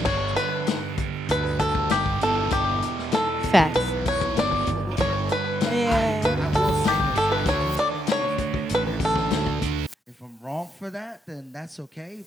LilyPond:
<<
  \new Staff \with { instrumentName = "Five-string banjo" } { \time 4/4 \key g \lydian \tempo 4 = 97 cis''8 b'4. b'8 a'8 g'8 a'8 | g'4 a'4 b'8 cis''8 d''8. r16 | cis''8 b'4. b'8 a'8 g'8 a'16 b'16 | cis''8 d''8 cis''4 b'8 a'4 r8 | }
  \new Staff \with { instrumentName = "Distorted electric guitar" } { \clef bass \time 4/4 \key g \lydian <g, d g>2.~ <g, d g>8 <e, b, e>8~ | <e, b, e>2. <e, b, e>8 r8 | <g, d g>2.~ <g, d g>8 <g, d g>8 | <d a d'>2.~ <d a d'>8 <d a d'>8 | }
  \new Staff \with { instrumentName = "Fingered electric bass" } { \clef bass \time 4/4 \key g \lydian g,,8 r4. d,4 g,,8 g,,8 | g,,8 r4. b,,4 g,,8 g,,8 | g,,8 r4. d,4 g,,8 g,,8 | d,8 r4. a,,4 d,8 d,8 | }
  \new DrumStaff \with { instrumentName = "Drums" } \drummode { \time 4/4 <cymc bd>8 hh8 <hh sn>8 <hh bd>8 hh8 <hh bd>16 bd16 <hh sn>16 bd16 hh8 | <hh bd>8 hh16 sn16 <hh sn>8 <hh bd>16 bd16 hh8 <hh bd>16 bd16 <hh sn>16 bd16 <hh bd>8 | <hh bd>8 hh8 <hh sn>8 <hh bd>8 hh8 <hh bd>16 bd16 <hh sn>16 bd16 hh8 | <hh bd>8 hh8 <hh sn>8 <hh bd>16 bd16 hh8 <hh bd>16 <bd sn>16 <hh sn>16 bd16 <hh bd>8 | }
>>